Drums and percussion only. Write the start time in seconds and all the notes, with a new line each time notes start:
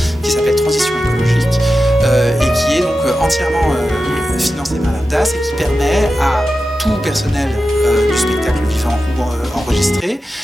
0.38 hi-hat pedal, ride
0.65 ride
0.79 hi-hat pedal, ride
1.05 ride
1.19 ride
1.60 hi-hat pedal, ride
1.86 ride
2.00 hi-hat pedal, ride
2.26 ride
2.41 ride
2.81 hi-hat pedal, ride
3.08 snare, ride
3.23 hi-hat pedal
3.63 ride
3.89 kick, ride
4.03 hi-hat pedal
4.29 kick
4.43 snare, ride
4.70 kick
4.84 ride
5.25 hi-hat pedal, ride
5.51 ride
5.65 hi-hat pedal, ride
5.92 ride
6.06 ride
6.47 hi-hat pedal, ride
6.87 ride
7.01 snare
7.16 snare
7.29 ride
7.69 hi-hat pedal, ride
7.95 snare
8.09 hi-hat pedal, ride
8.35 ride
8.49 ride
8.90 hi-hat pedal, ride
9.16 ride
9.30 hi-hat pedal
9.43 snare
9.56 snare
9.70 kick, crash
9.97 snare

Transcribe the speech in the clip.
qui s'appelle Transition écologique, et qui est donc entièrement financé par l'AFDAS et qui permet à tout personnel euh, du spectacle vivant ou euh, enregistré,